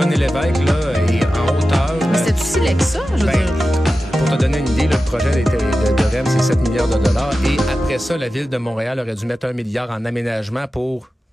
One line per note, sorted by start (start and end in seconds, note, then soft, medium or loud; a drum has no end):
0.00 3.30 D#3 medium
0.00 3.30 F3 medium
0.00 3.30 G#3 medium
0.00 0.45 C4 medium
0.00 3.30 C4 medium
0.00 0.10 C4 medium
0.00 0.45 D#4 medium
0.00 0.45 F4 medium
0.00 3.30 F4 medium
0.00 0.45 A#4 medium
0.00 0.39 F5 medium
0.00 closed hi-hat medium
0.00 shaker medium
0.15 kick loud
0.15 shaker medium
0.28 0.36 D#4 medium
0.28 closed hi-hat medium
0.28 shaker medium
0.42 0.52 D#2 medium
0.42 muted clean electric guitar stroke soft
0.42 shaker medium
0.55 0.76 F2 medium
0.55 0.63 C4 medium
0.55 closed hi-hat medium
0.55 shaker medium
0.68 0.76 C4 medium
0.68 0.77 D#5 medium
0.68 kick loud
0.68 snare loud
0.68 clap loud
0.68 shaker medium
0.81 muted clean electric guitar stroke soft
0.81 closed hi-hat medium
0.81 shaker medium
0.95 1.15 F2 medium
0.95 1.04 D#5 medium
0.95 shaker soft
1.08 1.16 A#3 medium
1.08 closed hi-hat medium
1.08 shaker medium
1.21 1.83 F2 loud
1.21 1.28 C4 medium
1.21 1.28 D#4 medium
1.21 1.28 F4 medium
1.21 1.29 G#4 medium
1.21 1.40 D#5 loud
1.21 kick loud
1.21 shaker medium
1.34 1.70 C4 medium
1.34 1.70 D#4 medium
1.34 1.70 F4 medium
1.34 1.70 G#4 medium
1.34 muted clean electric guitar stroke soft
1.34 closed hi-hat soft
1.34 shaker soft
1.48 1.56 F4 medium
1.48 1.66 D#5 medium
1.48 shaker medium
1.61 1.69 D#4 medium
1.61 closed hi-hat medium
1.61 shaker medium
1.74 1.84 F5 medium
1.74 muted clean electric guitar stroke soft
1.74 kick loud
1.74 snare medium
1.74 clap loud
1.74 shaker medium
1.88 closed hi-hat medium
1.88 shaker medium
2.01 2.22 F3 loud
2.01 2.58 C4 medium
2.01 2.09 C4 medium
2.01 2.58 D#4 medium
2.01 2.58 F4 medium
2.01 2.58 G#4 medium
2.01 shaker medium
2.14 2.22 C4 medium
2.14 2.32 D#5 medium
2.14 closed hi-hat medium
2.14 shaker medium
2.27 kick loud
2.27 shaker medium
2.41 2.49 D#4 medium
2.41 closed hi-hat medium
2.41 shaker medium
2.54 2.64 D#2 medium
2.54 2.63 A#4 medium
2.54 muted clean electric guitar stroke soft
2.54 shaker medium
2.67 2.88 F2 medium
2.67 2.75 C4 medium
2.67 closed hi-hat medium
2.67 shaker medium
2.80 2.88 C4 medium
2.80 3.18 C5 medium
2.80 kick loud
2.80 snare loud
2.80 clap loud
2.80 shaker medium
2.94 muted clean electric guitar stroke soft
2.94 closed hi-hat medium
2.94 shaker medium
3.07 3.28 D2 medium
3.07 shaker soft
3.20 3.28 G#3 medium
3.20 closed hi-hat medium
3.20 shaker medium
3.34 3.96 D#2 loud
3.34 7.55 G3 medium
3.34 3.41 A#3 medium
3.34 5.44 A#3 medium
3.34 5.44 D#4 medium
3.34 3.41 D#4 medium
3.34 3.41 G4 medium
3.34 3.41 A#4 medium
3.34 3.52 D#5 loud
3.34 kick loud
3.34 shaker medium
3.47 3.82 A#3 medium
3.47 3.82 D#4 medium
3.47 3.83 G4 medium
3.47 3.83 A#4 medium
3.47 muted clean electric guitar stroke soft
3.47 closed hi-hat medium
3.47 shaker soft
3.60 3.68 F4 medium
3.60 3.79 D#5 medium
3.60 open hi-hat medium
3.60 shaker medium
3.74 3.81 D#4 medium
3.74 closed hi-hat medium
3.74 shaker medium
3.86 3.96 F5 medium
3.86 muted clean electric guitar stroke soft
3.86 kick loud
3.86 snare medium
3.86 clap loud
3.86 tambourine medium
3.86 shaker medium
4.00 closed hi-hat medium
4.00 shaker medium
4.13 4.34 D#3 loud
4.13 4.70 A#3 medium
4.13 4.21 C4 medium
4.13 4.70 D#4 medium
4.13 4.70 G4 medium
4.13 4.70 A#4 medium
4.13 open hi-hat medium
4.13 shaker medium
4.27 4.34 C4 medium
4.27 4.64 F5 medium
4.27 closed hi-hat medium
4.27 shaker medium
4.40 kick loud
4.40 shaker medium
4.53 4.61 D#4 medium
4.53 closed hi-hat medium
4.53 shaker medium
4.66 4.77 C2 medium
4.66 muted clean electric guitar stroke soft
4.66 open hi-hat medium
4.66 shaker medium
4.80 5.00 D#2 medium
4.80 4.87 C4 medium
4.80 closed hi-hat medium
4.80 shaker medium
4.92 5.01 C4 medium
4.92 5.02 D#5 medium
4.92 kick loud
4.92 snare loud
4.92 clap loud
4.92 tambourine medium
4.92 shaker medium
5.06 muted clean electric guitar stroke soft
5.06 closed hi-hat medium
5.06 shaker medium
5.20 5.40 D#2 loud
5.20 5.29 D#5 medium
5.20 open hi-hat medium
5.20 shaker soft
5.33 5.41 A#3 medium
5.33 closed hi-hat medium
5.33 shaker medium
5.46 6.08 C2 loud
5.46 5.53 C4 medium
5.46 7.56 C4 medium
5.46 7.56 E4 medium
5.46 5.53 E4 medium
5.46 5.53 G4 medium
5.46 5.53 C5 medium
5.46 5.64 D#5 loud
5.46 kick loud
5.46 shaker medium
5.59 5.95 C4 medium
5.59 5.95 E4 medium
5.59 5.95 G4 medium
5.59 5.95 C5 medium
5.59 muted clean electric guitar stroke soft
5.59 closed hi-hat soft
5.59 shaker soft
5.73 5.80 E4 medium
5.73 5.91 D#5 medium
5.73 open hi-hat medium
5.73 shaker medium
5.86 5.94 C4 medium
5.86 closed hi-hat medium
5.86 shaker medium
5.99 6.08 E5 medium
5.99 muted clean electric guitar stroke soft
5.99 kick loud
5.99 snare loud
5.99 clap loud
5.99 tambourine medium
5.99 shaker medium
6.12 closed hi-hat medium
6.12 shaker medium
6.26 6.46 C3 loud
6.26 6.33 A#3 medium
6.26 6.82 C4 medium
6.26 6.82 E4 medium
6.26 6.83 G4 medium
6.26 6.83 C5 medium
6.26 open hi-hat medium
6.26 shaker medium
6.39 6.47 C4 medium
6.39 6.57 D#5 medium
6.39 closed hi-hat medium
6.39 shaker medium
6.52 kick loud
6.52 shaker medium
6.66 6.73 A#3 medium
6.66 closed hi-hat medium
6.66 shaker medium
6.79 6.89 A#1 loud
6.79 6.88 A#4 medium
6.79 muted clean electric guitar stroke soft
6.79 open hi-hat medium
6.79 shaker medium
6.92 7.13 C2 medium
6.92 7.00 C4 medium
6.92 closed hi-hat medium
6.92 shaker medium
7.05 7.13 A#3 medium
7.05 7.43 C5 medium
7.05 kick loud
7.05 snare medium
7.05 tambourine medium
7.05 shaker medium
7.19 muted clean electric guitar stroke soft
7.19 snare medium
7.19 closed hi-hat medium
7.19 shaker medium
7.32 7.53 C2 medium
7.32 snare medium
7.32 open hi-hat medium
7.32 shaker soft
7.45 7.53 C4 medium
7.45 snare medium
7.45 closed hi-hat medium
7.45 shaker medium
7.58 7.83 F1 loud
7.58 7.74 C4 medium
7.58 7.83 D#4 medium
7.58 7.83 F4 medium
7.58 7.83 G#4 medium
7.58 7.83 C5 medium
7.58 snare loud
7.58 floor tom loud
7.58 open hi-hat medium
7.58 tambourine medium